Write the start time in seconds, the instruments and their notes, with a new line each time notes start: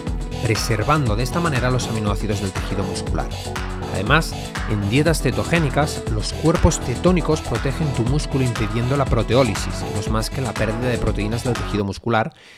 Already playing: tine electric piano E3 B3 D4 A4, string section B3 B4
0.07 picked electric bass E2, synth arpeggio sound D3, kick, closed hi-hat, low conga, shaker
0.20 synth arpeggio sound D3, muted picked electric bass stroke, closed hi-hat, low conga, shaker
0.32 picked electric bass E1, synth arpeggio sound D3, open hi-hat
0.45 synth arpeggio sound B3, muted picked electric bass stroke, closed hi-hat, shaker
0.56 picked electric bass E2, synth arpeggio sound D3, kick, clap, closed hi-hat, shaker
0.70 synth arpeggio sound D3, closed hi-hat, shaker
0.81 picked electric bass E1, synth arpeggio sound D3, open hi-hat, high conga
0.95 picked electric bass E1, synth arpeggio sound B3, closed hi-hat, high conga, shaker
1.06 picked electric bass F#2, synth arpeggio sound C#3, kick, closed hi-hat, shaker
1.19 synth arpeggio sound C#3, tine electric piano E3 A3 C#4 F#4, closed hi-hat, shaker
1.32 picked electric bass F#1, synth arpeggio sound C#3, vibraphone E4, open hi-hat
1.45 picked electric bass F#1, synth arpeggio sound A3, closed hi-hat, shaker
1.56 picked electric bass F#2, synth arpeggio sound C#3, kick, clap, closed hi-hat, shaker
1.70 synth arpeggio sound C#3, closed hi-hat, shaker
1.81 picked electric bass F#1, synth arpeggio sound C#3, tine electric piano E3 A3 C#4 F#4, vibraphone A4, open hi-hat, high conga
1.95 synth arpeggio sound A3, vibraphone A4, closed hi-hat, low conga, shaker
2.06 picked electric bass F#2, synth arpeggio sound C#3, kick, closed hi-hat, low conga, shaker
2.20 synth arpeggio sound C#3, closed hi-hat, low conga, shaker
2.31 picked electric bass F#1, synth arpeggio sound C#3, open hi-hat, high conga
2.45 synth arpeggio sound A3, muted picked electric bass stroke, closed hi-hat, shaker
2.56 picked electric bass F#2, synth arpeggio sound C#3, tine electric piano E3 A3 C#4 E4, kick, clap, closed hi-hat, shaker
2.70 synth arpeggio sound C#3, tine electric piano E3 A3 C#4 A4, closed hi-hat, shaker
2.82 picked electric bass F#1, synth arpeggio sound C#3, vibraphone A4, open hi-hat
2.95 picked electric bass F#1, synth arpeggio sound A3, closed hi-hat, high conga, shaker
3.06 picked electric bass F#2, synth arpeggio sound C#3, kick, closed hi-hat, shaker
3.19 synth arpeggio sound C#3, tine electric piano E3 A3 C#4 F#4, closed hi-hat, shaker
3.31 picked electric bass F#1, synth arpeggio sound C#3, open hi-hat
3.44 picked electric bass F#1, synth arpeggio sound A3, vibraphone F#4, closed hi-hat, shaker
3.56 picked electric bass F#2, synth arpeggio sound C#3, kick, clap, closed hi-hat, shaker
3.69 synth arpeggio sound C#3, closed hi-hat, shaker
3.81 picked electric bass F#1, synth arpeggio sound C#3, tine electric piano E3 A3 C#4 A4, open hi-hat, high conga
3.95 synth arpeggio sound A3, closed hi-hat, low conga, shaker
4.06 picked electric bass F#2, synth arpeggio sound C#3, kick, closed hi-hat, low conga, shaker
4.20 synth arpeggio sound C#3, muted picked electric bass stroke, closed hi-hat, low conga, shaker
4.32 picked electric bass F#1, synth arpeggio sound C#3, open hi-hat
4.45 synth arpeggio sound A3, muted picked electric bass stroke, closed hi-hat, shaker
4.56 picked electric bass F#2, synth arpeggio sound C#3, kick, clap, closed hi-hat, shaker
4.70 synth arpeggio sound C#3, closed hi-hat, high conga, shaker
4.81 picked electric bass F#1, synth arpeggio sound C#3, open hi-hat, high conga
4.95 picked electric bass F#1, synth arpeggio sound A3, closed hi-hat, high conga, shaker
5.06 picked electric bass E2, synth arpeggio sound D3, string section E4 E5, kick, closed hi-hat, shaker
5.19 synth arpeggio sound D3, tine electric piano E3 B3 D4 G4, closed hi-hat, shaker
5.32 picked electric bass E1, synth arpeggio sound D3, vibraphone E4, open hi-hat
5.45 picked electric bass E1, synth arpeggio sound B3, closed hi-hat, shaker
5.56 picked electric bass E2, synth arpeggio sound D3, kick, clap, closed hi-hat, shaker
5.70 synth arpeggio sound D3, closed hi-hat, shaker
5.81 picked electric bass E1, synth arpeggio sound D3, tine electric piano E3 B3 D4 G4, vibraphone A4, open hi-hat, high conga
5.94 synth arpeggio sound B3, vibraphone A4, closed hi-hat, low conga, shaker
6.06 picked electric bass E2, synth arpeggio sound D3, kick, closed hi-hat, low conga, shaker
6.19 synth arpeggio sound D3, closed hi-hat, low conga, shaker
6.31 picked electric bass E1, synth arpeggio sound D3, vibraphone G4, open hi-hat, high conga
6.45 synth arpeggio sound B3, muted picked electric bass stroke, closed hi-hat, shaker
6.56 picked electric bass E2, synth arpeggio sound D3, tine electric piano E3 B3 D4 F#4, kick, clap, closed hi-hat, shaker
6.69 synth arpeggio sound D3, tine electric piano E3 B3 D4 A4, closed hi-hat, shaker
6.81 picked electric bass E1, synth arpeggio sound D3, open hi-hat
6.95 picked electric bass E1, synth arpeggio sound B3, closed hi-hat, high conga, shaker
7.06 picked electric bass E2, synth arpeggio sound D3, kick, closed hi-hat, shaker
7.19 synth arpeggio sound D3, tine electric piano E3 B3 D4 G4, closed hi-hat, shaker
7.31 picked electric bass E1, synth arpeggio sound D3, vibraphone E4, open hi-hat
7.45 picked electric bass E1, synth arpeggio sound B3, closed hi-hat, shaker
7.56 picked electric bass E2, synth arpeggio sound D3, kick, clap, closed hi-hat, shaker
7.70 synth arpeggio sound D3, closed hi-hat, shaker
7.80 picked electric bass E1, synth arpeggio sound D3, tine electric piano E3 B3 D4 A4, open hi-hat
7.95 synth arpeggio sound B3, closed hi-hat, low conga, shaker
8.06 picked electric bass E2, synth arpeggio sound D3, kick, closed hi-hat, low conga, shaker
8.19 synth arpeggio sound D3, muted picked electric bass stroke, closed hi-hat, low conga, shaker
8.31 picked electric bass E1, synth arpeggio sound D3, open hi-hat
8.45 synth arpeggio sound B3, muted picked electric bass stroke, closed hi-hat, shaker
8.56 picked electric bass E2, synth arpeggio sound D3, kick, clap, closed hi-hat, shaker
8.70 synth arpeggio sound D3, closed hi-hat, shaker
8.81 picked electric bass E1, synth arpeggio sound D3, open hi-hat, high conga
8.95 picked electric bass E1, synth arpeggio sound B3, closed hi-hat, high conga, shaker
9.06 picked electric bass F#2, synth arpeggio sound C#3, kick, closed hi-hat, shaker
9.19 synth arpeggio sound C#3, tine electric piano E3 A3 C#4 F#4, closed hi-hat, shaker
9.31 picked electric bass F#1, synth arpeggio sound C#3, vibraphone E4, open hi-hat
9.45 picked electric bass F#1, synth arpeggio sound A3, closed hi-hat, shaker
9.56 picked electric bass F#2, synth arpeggio sound C#3, kick, clap, closed hi-hat, shaker
9.70 synth arpeggio sound C#3, closed hi-hat, shaker
9.81 picked electric bass F#1, synth arpeggio sound C#3, tine electric piano E3 A3 C#4 F#4, vibraphone A4, open hi-hat, high conga
9.95 synth arpeggio sound A3, vibraphone A4, closed hi-hat, low conga, shaker
10.06 picked electric bass F#2, synth arpeggio sound C#3, kick, closed hi-hat, low conga, shaker
10.20 synth arpeggio sound C#3, closed hi-hat, low conga, shaker
10.32 picked electric bass F#1, synth arpeggio sound C#3, open hi-hat, high conga
10.45 synth arpeggio sound A3, muted picked electric bass stroke, closed hi-hat, shaker
10.56 picked electric bass F#2, synth arpeggio sound C#3, tine electric piano E3 A3 C#4 E4, kick, clap, closed hi-hat, shaker
10.69 synth arpeggio sound C#3, tine electric piano E3 A3 C#4 A4, closed hi-hat, shaker
10.82 picked electric bass F#1, synth arpeggio sound C#3, vibraphone A4, open hi-hat
10.95 picked electric bass F#1, synth arpeggio sound A3, closed hi-hat, high conga, shaker
11.07 picked electric bass F#2, synth arpeggio sound C#3, kick, closed hi-hat, shaker
11.20 synth arpeggio sound C#3, tine electric piano E3 A3 C#4 F#4, closed hi-hat, shaker
11.31 picked electric bass F#1, synth arpeggio sound C#3, open hi-hat
11.45 picked electric bass F#1, synth arpeggio sound A3, vibraphone F#4, closed hi-hat, shaker
11.56 picked electric bass F#2, synth arpeggio sound C#3, kick, clap, closed hi-hat, shaker
11.70 synth arpeggio sound C#3, closed hi-hat, shaker